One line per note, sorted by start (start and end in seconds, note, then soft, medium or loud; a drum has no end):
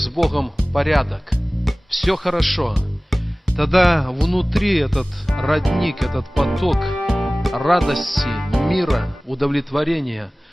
0.23 0.41 E1 medium
0.23 kick loud
0.23 cross-stick loud
0.59 0.93 F1 medium
0.59 kick medium
0.59 closed hi-hat medium
0.96 1.13 G1 medium
0.96 kick loud
1.32 1.49 A#1 medium
1.32 kick loud
1.32 closed hi-hat medium
1.52 1.67 A#1 medium
1.67 kick loud
1.67 cross-stick loud
2.03 kick medium
2.03 cross-stick medium
2.03 open hi-hat medium
2.40 2.74 G1 medium
2.40 kick loud
2.40 hi-hat pedal medium
2.76 2.94 G1 loud
2.76 kick medium
2.76 closed hi-hat medium
3.13 3.30 A1 medium
3.13 kick loud
3.13 cross-stick loud
3.48 3.81 A#1 medium
3.48 kick medium
3.48 closed hi-hat medium
3.85 4.02 G1 medium
3.85 kick loud
4.21 4.38 A1 medium
4.21 kick loud
4.21 closed hi-hat medium
4.40 4.56 A#1 medium
4.56 5.25 G1 medium
4.56 kick loud
4.56 cross-stick loud
4.93 kick medium
4.93 open hi-hat medium
5.28 5.62 G1 loud
5.28 5.58 D3 medium
5.28 5.58 D4 loud
5.28 kick loud
5.28 hi-hat pedal medium
5.63 5.82 G1 loud
5.63 5.93 C3 medium
5.63 5.83 A#3 medium
5.63 5.93 C4 medium
5.63 5.84 D4 medium
5.63 5.84 G4 loud
5.63 kick medium
5.63 closed hi-hat medium
5.99 6.19 E1 medium
5.99 6.15 D3 medium
5.99 6.15 D4 medium
5.99 kick loud
5.99 cross-stick loud
6.36 6.70 F1 medium
6.36 6.65 F3 medium
6.36 6.55 A#3 medium
6.36 6.55 D4 medium
6.36 6.65 F4 medium
6.36 6.54 G4 medium
6.36 kick medium
6.36 closed hi-hat medium
6.56 muted clean electric guitar stroke medium
6.56 cross-stick medium
6.71 6.91 G1 medium
6.71 7.40 G3 loud
6.71 7.41 G4 loud
6.71 kick loud
7.09 7.27 A#1 medium
7.09 7.27 A#3 medium
7.09 7.28 D4 medium
7.09 7.27 G4 medium
7.09 kick loud
7.09 closed hi-hat medium
7.28 7.45 A#1 medium
7.28 muted clean electric guitar stroke soft
7.44 7.96 G3 medium
7.44 7.96 G4 loud
7.44 kick loud
7.44 cross-stick loud
7.81 8.00 A#3 medium
7.81 8.00 D4 medium
7.81 8.00 G4 loud
7.81 kick medium
7.81 cross-stick medium
7.81 open hi-hat medium
8.16 8.51 G1 loud
8.16 8.46 D3 loud
8.16 8.46 D4 loud
8.16 kick loud
8.16 hi-hat pedal medium
8.53 8.71 G1 loud
8.53 8.82 C3 medium
8.53 8.72 A#3 medium
8.53 8.82 C4 medium
8.53 8.72 D4 medium
8.53 8.72 G4 medium
8.53 kick medium
8.53 closed hi-hat medium
8.88 9.07 A1 medium
8.88 9.04 D3 medium
8.88 9.04 D4 medium
8.88 kick loud
8.88 cross-stick loud